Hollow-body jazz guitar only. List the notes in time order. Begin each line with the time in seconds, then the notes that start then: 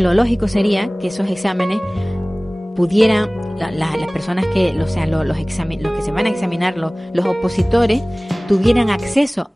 1.60 C#5
3.01 B4
3.94 A#4
4.08 C#5
4.42 A#4
5.85 G#4
6.19 B4
7.25 A#4
8.66 G#4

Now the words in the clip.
lo lógico sería que esos exámenes pudieran las personas que, o sea, los, los, los que se van a examinar, los, los opositores, tuvieran acceso